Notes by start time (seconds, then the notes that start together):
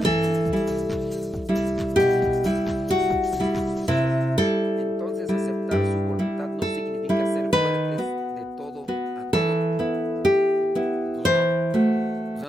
0.05 E3 A4
0.53 G3 E4
1.49 G3 E4
1.96 B2 G4
2.45 G3 E4
2.90 F#4
3.40 G3 E4
3.88 C3 E4
4.38 G3 E4 A4
5.29 G3 E4
5.71 G2 G4
6.19 G3 E4
6.62 A4
7.09 G3 E4
7.53 D#3 B4
7.98 B3 F#4
8.88 B3 F#4
9.33 E3 A4
9.79 B3 E4
10.25 G4
10.75 B3 E4
11.25 E3 C5
11.74 A3 F#4